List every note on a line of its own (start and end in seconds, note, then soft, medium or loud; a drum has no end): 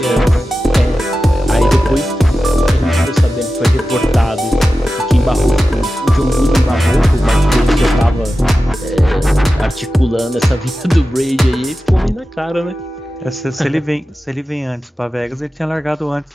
0.00 7.97 G3 medium
0.00 0.26 G3 medium
0.00 7.97 E4 medium
0.00 8.00 E4 medium
0.00 0.26 E4 medium
0.00 8.01 G4 medium
0.00 0.26 A4 medium
0.00 8.01 B4 medium
0.00 0.26 D5 loud
0.00 8.01 G5 medium
0.00 open hi-hat loud
0.16 0.25 E1 medium
0.16 closed hi-hat medium
0.27 0.38 E1 loud
0.27 8.00 D5 medium
0.27 kick loud
0.27 closed hi-hat medium
0.27 ride medium
0.51 0.71 G5 medium
0.51 open hi-hat loud
0.65 0.98 E1 loud
0.65 closed hi-hat medium
0.75 kick loud
0.75 clap loud
0.75 closed hi-hat medium
0.75 ride medium
1.00 1.15 G3 medium
1.00 1.15 E4 medium
1.00 1.15 B4 medium
1.00 cross-stick medium
1.00 open hi-hat loud
1.13 1.59 A5 medium
1.13 closed hi-hat soft
1.24 1.46 F#1 loud
1.24 kick loud
1.24 closed hi-hat medium
1.24 ride medium
1.48 1.95 G1 loud
1.48 open hi-hat loud
1.61 1.68 B5 medium
1.61 closed hi-hat medium
1.72 kick loud
1.72 clap loud
1.72 closed hi-hat medium
1.72 ride medium
1.86 cross-stick medium
1.86 closed hi-hat soft
1.96 2.12 G3 medium
1.96 2.12 E4 medium
1.96 2.12 B4 medium
1.96 open hi-hat loud
2.10 closed hi-hat medium
2.20 2.32 E1 loud
2.20 kick loud
2.20 closed hi-hat medium
2.20 ride medium
2.34 2.80 E1 loud
2.45 2.53 D6 medium
2.45 open hi-hat loud
2.58 2.65 D6 medium
2.58 closed hi-hat medium
2.69 kick loud
2.69 clap loud
2.69 closed hi-hat medium
2.69 ride medium
2.82 3.04 E2 loud
2.93 3.09 G3 medium
2.93 3.09 E4 medium
2.93 3.09 B4 medium
2.93 open hi-hat loud
3.07 closed hi-hat medium
3.17 kick loud
3.17 clap medium
3.17 closed hi-hat medium
3.17 ride medium
3.41 open hi-hat loud
3.55 closed hi-hat medium
3.65 kick loud
3.65 clap loud
3.65 closed hi-hat medium
3.65 ride medium
3.79 cross-stick medium
3.79 closed hi-hat soft
3.90 4.05 G3 medium
3.90 4.05 E4 medium
3.90 4.05 B4 medium
3.90 open hi-hat loud
4.03 4.12 E1 loud
4.03 closed hi-hat medium
4.14 4.25 E1 loud
4.14 kick loud
4.14 closed hi-hat medium
4.14 ride medium
4.38 4.58 G5 medium
4.38 open hi-hat loud
4.52 4.85 E1 loud
4.52 closed hi-hat medium
4.62 kick loud
4.62 clap loud
4.62 closed hi-hat medium
4.62 ride medium
4.87 5.02 G3 medium
4.87 5.02 E4 medium
4.87 5.02 B4 medium
4.87 cross-stick medium
4.87 open hi-hat loud
5.00 5.46 A5 medium
5.00 closed hi-hat medium
5.11 5.33 F#1 loud
5.11 kick loud
5.11 closed hi-hat medium
5.11 ride medium
5.35 5.82 G1 loud
5.35 open hi-hat loud
5.48 closed hi-hat medium
5.59 kick loud
5.59 clap loud
5.59 closed hi-hat medium
5.59 ride medium
5.73 cross-stick medium
5.73 closed hi-hat soft
5.83 5.99 G3 medium
5.83 5.99 E4 medium
5.83 5.99 B4 medium
5.83 5.92 B5 medium
5.83 open hi-hat loud
5.97 6.04 B5 medium
5.97 closed hi-hat medium
6.07 6.19 E1 loud
6.07 6.56 D6 medium
6.07 kick loud
6.07 closed hi-hat medium
6.07 ride medium
6.21 6.67 E1 loud
6.21 closed hi-hat soft
6.32 open hi-hat loud
6.45 closed hi-hat medium
6.56 kick loud
6.56 clap loud
6.56 closed hi-hat medium
6.56 ride medium
6.69 6.91 E2 loud
6.69 closed hi-hat soft
6.80 6.96 G3 medium
6.80 6.96 E4 medium
6.80 6.96 B4 medium
6.80 open hi-hat loud
6.93 7.16 E1 loud
6.93 closed hi-hat medium
7.04 kick loud
7.04 clap medium
7.04 closed hi-hat medium
7.04 ride medium
7.18 7.51 G1 loud
7.18 closed hi-hat soft
7.29 7.52 G3 medium
7.29 7.52 E4 medium
7.29 7.52 B4 medium
7.29 open hi-hat loud
7.42 closed hi-hat medium
7.52 7.75 E1 loud
7.52 snare medium
7.52 clap loud
7.52 closed hi-hat medium
7.52 ride medium
7.66 snare medium
7.66 closed hi-hat soft
7.77 7.99 E1 loud
7.77 8.00 G3 loud
7.77 8.00 E4 medium
7.77 8.00 D5 loud
7.77 open hi-hat loud
7.85 snare medium
7.90 closed hi-hat medium
8.01 8.12 E1 medium
8.01 11.87 E4 medium
8.01 kick loud
8.01 closed hi-hat medium
8.01 impact medium
8.25 open hi-hat loud
8.39 8.72 E1 loud
8.39 closed hi-hat medium
8.49 11.88 G4 medium
8.49 kick loud
8.49 clap loud
8.49 closed hi-hat medium
8.74 11.88 G5 medium
8.74 cross-stick medium
8.74 open hi-hat loud
8.81 11.88 B4 medium
8.87 closed hi-hat medium
8.98 9.20 F#1 medium
8.98 kick loud
8.98 closed hi-hat medium
9.11 cross-stick medium
9.22 9.69 G1 loud
9.22 open hi-hat loud
9.36 closed hi-hat medium
9.46 kick loud
9.46 clap loud
9.46 closed hi-hat medium
9.60 cross-stick medium
9.60 closed hi-hat soft
9.71 open hi-hat loud
9.84 closed hi-hat medium
9.95 kick loud
9.95 closed hi-hat medium
10.19 open hi-hat loud
10.32 closed hi-hat medium
10.43 kick loud
10.43 clap loud
10.43 closed hi-hat medium
10.67 open hi-hat loud
10.81 closed hi-hat medium
10.91 kick loud
10.91 clap medium
10.91 closed hi-hat medium
11.16 open hi-hat loud
11.29 closed hi-hat medium
11.40 kick loud
11.40 clap loud
11.40 closed hi-hat medium
11.53 cross-stick medium
11.53 closed hi-hat soft
11.64 open hi-hat loud
11.77 closed hi-hat medium
11.88 12.11 E1 loud
11.88 13.78 E4 medium
11.88 kick loud
11.96 13.78 G4 medium
12.04 13.78 B4 medium
12.10 13.78 G5 medium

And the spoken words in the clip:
Era, né? É. Aí depois que, que a gente ficou sabendo que foi reportado que quem barrou, o, o John Gruden barrou, que o Mark Davis já tava é, articulando essa vinda do Brady aí, e ficou meio na cara, né? É, se, se, ele vem, se ele vem antes para Vegas, ele tinha largado antes